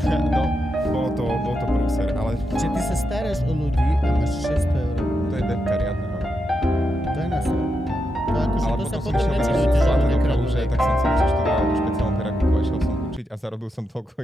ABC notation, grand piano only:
X:1
M:4/4
L:1/8
Q:"Swing" 1/4=146
K:Fmix
V:1 name="Grand piano"
_a g2 e z2 a f- | f d z2 _a [=ef]2 d | z2 ^g f2 d z2 | z2 f e3 f g- |
g2 g _g3 a b- | b2 z2 [GBdg] [Bdf] [DGB_d=d] [=EBc=e]- | [=EBc=e] z3 [cegc'] [Begb] [Gdeg] [A_efa]- | [Aefa] z6 z |]
V:2 name="Grand piano"
[E,B,D] z3 [G,A,E]3 z | [_A,CD] z3 [A,CD] z3 | z3 [F,^G,D]4- [F,G,D] | [G,A,E]3 z4 z |
[G,C=E] z3 [^F,C_E]4 | [A,B,F] z4 [A,B,F] z2 | [=E,B,D] z4 [E,B,D] z2 | [G,A,E]4 [^F,CE]3 z |]